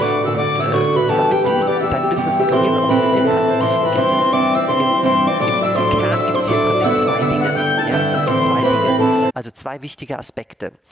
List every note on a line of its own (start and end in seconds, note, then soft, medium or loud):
0.00 0.24 A2 medium
0.00 0.24 D3 medium
0.00 0.24 A3 medium
0.00 0.22 F#4 medium
0.00 0.36 D5 medium
0.00 0.24 D6 loud
0.24 0.36 D3 soft
0.24 0.37 A3 soft
0.24 0.37 F#4 medium
0.24 0.36 E6 loud
0.36 0.60 A2 medium
0.36 0.60 D3 medium
0.36 0.59 A3 medium
0.36 0.58 F#4 medium
0.36 0.59 D5 medium
0.36 0.62 D6 loud
0.59 0.72 D3 soft
0.59 0.73 A3 medium
0.59 0.73 F#4 medium
0.59 0.73 E5 medium
0.59 0.75 E6 medium
0.72 0.96 A2 medium
0.72 0.96 D3 medium
0.72 0.95 A3 medium
0.72 0.94 F#4 medium
0.72 0.94 C#5 medium
0.72 0.98 C#6 loud
0.95 1.08 D3 soft
0.95 1.09 A3 soft
0.95 1.09 F#4 medium
0.95 1.10 B4 medium
0.95 1.11 B5 medium
1.08 1.32 G2 medium
1.08 1.32 E3 medium
1.08 1.32 B3 medium
1.08 1.30 G4 medium
1.08 1.33 A4 medium
1.08 1.33 A5 loud
1.31 1.44 E3 soft
1.31 1.45 B3 soft
1.31 1.44 G4 medium
1.31 1.45 G4 medium
1.31 1.44 G5 medium
1.44 1.68 G2 medium
1.44 1.68 E3 medium
1.44 1.68 B3 medium
1.44 1.67 G4 medium
1.44 1.68 B4 medium
1.44 1.63 B5 medium
1.62 1.69 E6 medium
1.67 1.80 E3 soft
1.67 1.81 B3 medium
1.67 1.81 G4 medium
1.67 1.76 D5 medium
1.67 1.80 D6 medium
1.76 1.81 F#5 medium
1.80 2.04 G2 medium
1.80 2.04 E3 medium
1.80 2.04 B3 medium
1.80 2.02 G4 medium
1.80 2.15 E5 medium
1.80 2.14 E6 loud
2.03 2.16 E3 soft
2.03 2.16 B3 medium
2.03 2.17 G4 medium
2.16 2.40 G2 medium
2.16 2.40 E3 medium
2.16 2.40 B3 medium
2.16 2.38 G4 medium
2.40 2.52 E3 medium
2.40 2.53 B3 soft
2.40 2.53 G4 medium
2.40 2.48 E5 medium
2.40 2.54 E6 medium
2.48 2.53 B4 medium
2.52 2.76 A2 medium
2.52 2.76 E3 medium
2.52 2.76 C4 medium
2.52 2.74 E4 medium
2.52 2.90 C5 medium
2.52 2.91 C6 loud
2.75 2.88 E3 soft
2.75 2.89 C4 medium
2.75 2.89 E4 medium
2.89 3.12 A2 medium
2.89 3.12 E3 medium
2.89 3.12 C4 medium
2.89 3.10 E4 loud
2.89 3.10 B4 medium
2.89 3.25 B5 medium
3.11 3.24 E3 soft
3.11 3.25 C4 medium
3.11 3.25 E4 medium
3.11 3.26 B4 medium
3.24 3.48 A2 medium
3.24 3.48 E3 medium
3.24 3.48 C4 medium
3.24 3.46 E4 medium
3.24 3.62 A4 medium
3.24 3.62 A5 loud
3.48 3.60 E3 soft
3.48 3.61 C4 medium
3.48 3.61 E4 medium
3.61 3.84 A2 medium
3.61 3.84 E3 medium
3.61 3.84 C4 medium
3.61 3.82 E4 medium
3.61 3.85 C5 medium
3.61 3.86 C6 loud
3.83 3.96 E3 medium
3.83 3.96 C4 medium
3.83 3.96 E4 medium
3.83 3.96 B4 medium
3.83 3.99 B5 medium
3.96 4.19 G2 medium
3.96 4.20 E3 medium
3.96 4.19 C4 medium
3.96 4.18 E4 medium
3.96 4.34 C5 medium
3.96 4.35 C6 loud
4.19 4.31 E3 soft
4.19 4.32 C4 medium
4.19 4.32 E4 medium
4.32 4.55 G2 medium
4.32 4.56 E3 medium
4.32 4.55 C4 medium
4.32 4.54 E4 medium
4.32 4.56 D5 medium
4.32 4.57 D6 loud
4.55 4.68 E3 medium
4.55 4.69 C4 medium
4.55 4.68 E4 medium
4.55 4.69 E5 medium
4.55 4.67 E6 loud
4.68 4.91 G2 medium
4.68 4.92 E3 medium
4.68 4.92 C4 medium
4.68 4.90 E4 medium
4.68 5.02 C5 medium
4.68 5.02 C6 loud
4.91 5.03 E3 soft
4.91 5.04 C4 medium
4.91 5.04 E4 medium
5.03 5.27 G2 medium
5.03 5.28 E3 loud
5.03 5.27 C4 loud
5.03 5.25 E4 loud
5.03 5.26 C5 medium
5.03 5.29 C6 loud
5.27 5.40 E3 soft
5.27 5.41 C4 medium
5.27 5.40 E4 medium
5.27 5.39 D5 medium
5.27 5.40 D6 loud
5.40 5.63 A2 medium
5.40 5.63 F#3 medium
5.40 5.62 D4 loud
5.40 5.60 E4 medium
5.40 5.64 D5 medium
5.40 5.62 D6 loud
5.61 5.75 F#3 soft
5.61 5.75 D4 medium
5.61 5.75 E4 medium
5.61 5.75 E5 medium
5.61 5.78 E6 loud
5.75 5.98 A2 medium
5.75 5.99 F#3 medium
5.75 5.99 D4 medium
5.75 5.98 E4 loud
5.75 6.09 C5 medium
5.75 6.00 C6 loud
5.99 6.11 F#3 soft
5.99 6.12 D4 medium
5.99 6.12 E4 medium
5.99 6.14 D6 loud
6.11 6.35 A2 medium
6.11 6.35 F#3 medium
6.11 6.35 D4 medium
6.11 6.34 E4 medium
6.11 6.36 E5 loud
6.11 6.37 E6 loud
6.34 6.47 F#3 soft
6.34 6.48 D4 medium
6.34 6.48 E4 medium
6.34 6.47 C5 medium
6.34 6.42 C6 medium
6.42 6.49 E6 medium
6.48 6.71 A2 medium
6.48 6.71 F#3 medium
6.48 6.71 D4 loud
6.48 6.70 E4 loud
6.48 6.78 D5 medium
6.48 6.85 D6 loud
6.71 6.84 F#3 soft
6.71 6.84 D4 soft
6.71 6.84 E4 medium
6.81 7.07 G2 medium
6.81 7.07 D3 medium
6.81 7.06 B3 loud
6.81 7.05 E5 medium
6.81 6.84 F#5 medium
6.81 7.09 E6 loud
6.86 7.05 E4 medium
7.06 7.20 D3 soft
7.06 7.20 B3 soft
7.06 7.19 E4 medium
7.06 7.20 D5 medium
7.06 7.20 D6 loud
7.19 7.43 G2 medium
7.19 7.43 D3 medium
7.19 7.43 B3 medium
7.19 7.42 E4 medium
7.19 7.43 E5 medium
7.19 7.41 E6 loud
7.41 7.56 B3 medium
7.41 7.56 E4 medium
7.41 7.55 F#5 medium
7.41 7.55 F#6 loud
7.46 7.55 D3 soft
7.55 7.78 G2 medium
7.55 7.79 D3 medium
7.55 7.79 B3 medium
7.55 7.77 E4 medium
7.55 7.77 G5 loud
7.55 7.80 G6 loud
7.78 7.91 D3 soft
7.78 7.92 B3 medium
7.78 7.91 E4 medium
7.78 7.91 A5 medium
7.78 7.90 A6 loud
7.91 8.14 G2 medium
7.91 8.15 D3 medium
7.91 8.14 B3 medium
7.91 8.13 E4 loud
7.91 8.12 G5 medium
7.91 8.16 G6 loud
8.14 8.27 D3 soft
8.14 8.28 B3 medium
8.14 8.27 E4 medium
8.14 8.27 E5 medium
8.14 8.29 E6 loud
8.27 8.50 A2 medium
8.27 8.50 E3 medium
8.27 8.50 C4 medium
8.27 8.49 E4 medium
8.27 8.64 C5 medium
8.27 8.65 C6 loud
8.50 8.63 E3 soft
8.50 8.64 C4 soft
8.50 8.63 E4 medium
8.63 8.86 A2 medium
8.63 8.87 E3 medium
8.63 8.86 C4 medium
8.63 8.84 E4 medium
8.63 9.00 B4 medium
8.63 8.99 B5 loud
8.86 8.99 E3 soft
8.86 8.99 C4 medium
8.86 8.99 E4 medium
8.99 9.22 A2 medium
8.99 9.22 E3 medium
8.99 9.22 C4 medium
8.99 9.21 E4 medium
8.99 9.31 A4 medium
8.99 9.31 A5 loud
9.22 9.31 E3 medium
9.22 9.31 C4 medium
9.22 9.31 E4 medium